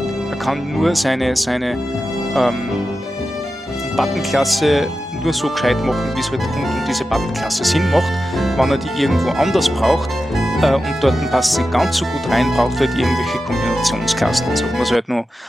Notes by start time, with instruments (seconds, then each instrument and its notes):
Already playing: upright piano G1 E3 G3, string section E4, violin section E5
0.00 double bass G1, upright piano G2 C4 G4, string section C4 G4
0.72 upright piano G1 G2 D3 G3 B3 G4, double bass G1, string section B3 D4 G4
1.21 upright piano D2 D3 G3 B3 G4, double bass D2, string section B3 D4 G4
1.69 upright piano C2 C3 E3 G3 C4 G4, double bass C2, string section C4 E4 G4, violin section E5
1.92 upright piano G1 G2 E3 G3 C4, double bass G1, string section C4 E4 G4
1.96 upright piano G4
2.67 upright piano G1 G2 D3 G3 B3 G4, double bass G1, string section B3 D4 G4, violin section B4
3.04 violin section D5
3.17 upright piano D2 D3 G3 B3 G4, double bass D2, string section B3 D4 G4
3.45 violin section F5
3.66 double bass C2, upright piano C2 C3 E3 G3 C4 G4, string section C4 E4 G4, violin section E5
3.89 upright piano G1 G2 E3 G3 C4 G4, double bass G1, string section C4 E4 G4
4.02 violin section D5
4.18 violin section E5
4.50 violin section G5
4.64 upright piano E2 E3 B3 D4 G#4, double bass E2, string section D4 E4 G#4, violin section G#5
5.13 upright piano B1 B2 E3 B3 D4 G#4, double bass B1, string section D4 E4 G#4
5.40 violin section D4, bandoneon A4 D5
5.60 upright piano A1 A2 E3 A3 C4
5.64 double bass A1, upright piano A4
5.90 violin section E4, bandoneon C5 E5
6.15 violin section C5, bandoneon A5 C6
6.36 upright piano E1 E2 E3 A3 C4 A4, double bass E1, bandoneon G#5 B5
6.42 violin section B4, bandoneon A5
6.47 violin section A4
6.52 violin section B4, bandoneon G#5 B5
6.61 upright piano D2 D3 A3 C4 F4, double bass D2, violin section A4, bandoneon F5 A5
6.88 violin section B4, bandoneon G#5 B5
7.11 upright piano A1 A2 D3 A3 C4 F4, double bass A1, violin section C5, bandoneon A5 C6
7.37 violin section G#4, bandoneon E5 G#5
7.57 upright piano F2 C3 F3 A3 C4, double bass F2
7.61 upright piano F4, violin section A4, bandoneon F5 A5
8.33 upright piano C2 C3 E3 A3 C4 F4, double bass C2, violin section E4, bandoneon C5 E5
8.57 upright piano E2 C3 E3 A3 B3 E4, double bass E2, violin section G#4
8.61 bandoneon E5 G#5
8.85 violin section A4, bandoneon F5 A5
9.05 upright piano E2 C3 E3 A3 B3 E4, double bass E2
9.09 violin section E4, bandoneon C5 E5
9.33 double bass C2, violin section G#4, bandoneon E5 G#5
9.38 upright piano B1
9.44 upright piano C2
9.49 upright piano C#2
9.53 upright piano D2 D3 A3 C4 F4, double bass D2
9.59 violin section A4, bandoneon F5 A5
9.83 violin section B4, bandoneon G#5 B5
10.09 violin section C5, bandoneon A5 C6
10.29 upright piano A1 A2 D3 A3 C4 F4, double bass A1
10.34 violin section B4, bandoneon G#5 B5
10.54 upright piano D#2 D#3 A3 B3 F#4, double bass D#2, violin section A4, bandoneon F#5
10.58 bandoneon A5
10.80 violin section G#4, bandoneon E5 G#5
11.03 upright piano D#2 D#3 A3 B3 F#4, double bass D#2, violin section F#4, bandoneon D#5
11.07 bandoneon F#5
11.30 violin section F#4, bandoneon D#5 F#5
11.50 upright piano E2 E3 G#3 B3 G#4, double bass E2
11.54 violin section E4, bandoneon B4 E5
11.78 violin section G#4, bandoneon E5 G#5
12.03 violin section A4, bandoneon E5 A5
12.24 upright piano B1 B2 E3 G#3 B3 G#4, double bass B1, violin section B4
12.29 bandoneon G#5 B5
12.51 violin section G#4, bandoneon E5 G#5
12.76 violin section A4, bandoneon F5 A5
12.99 upright piano E2 E3 G#3 B3 G#4, double bass E2, violin section B4, bandoneon G#5 B5
13.26 violin section D5, bandoneon B5 D6
13.46 upright piano A1 A2 E3 B3 C4 A4, double bass A1, string section A4 B4
13.51 violin section C5, bandoneon A5 C6
13.76 violin section B4, bandoneon G#5 B5
14.00 violin section A4, bandoneon E5 A5
14.21 upright piano E1 E2 E3 B3 C4 A4, double bass E1, string section C4 A4 B4, violin section G#4
14.25 bandoneon E5 G#5
14.46 upright piano D2 D3 F3 A3 D4 A4, double bass D2, string section D4 F4 A4, violin section A4, bandoneon F5 A5
14.73 violin section B4, bandoneon G#5 B5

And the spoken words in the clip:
Er kann nur seine, seine ähm, Button-Klasse nur so gescheit machen, wie es halt rund um diese Button-Klasse Sinn macht. Wenn er die irgendwo anders braucht äh, und dort passt es nicht ganz so gut rein, braucht er halt irgendwelche Kombinationsklassen. Also muss er halt nur